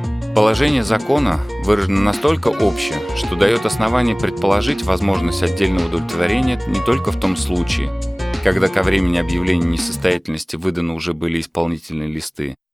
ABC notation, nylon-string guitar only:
X:1
M:4/4
L:1/16
Q:"Swing 16ths" 1/4=94
K:Bbm
V:1 name="Nylon-string guitar"
B, D2 F, A B, F,3 B z2 B, F z D | B, D2 F, A B, F,3 B3 B, B, z F, | B, D2 F, A B, A,3 B3 B, B, z F, | B, D2 F, A B, F,3 B3 B, B, z F, |]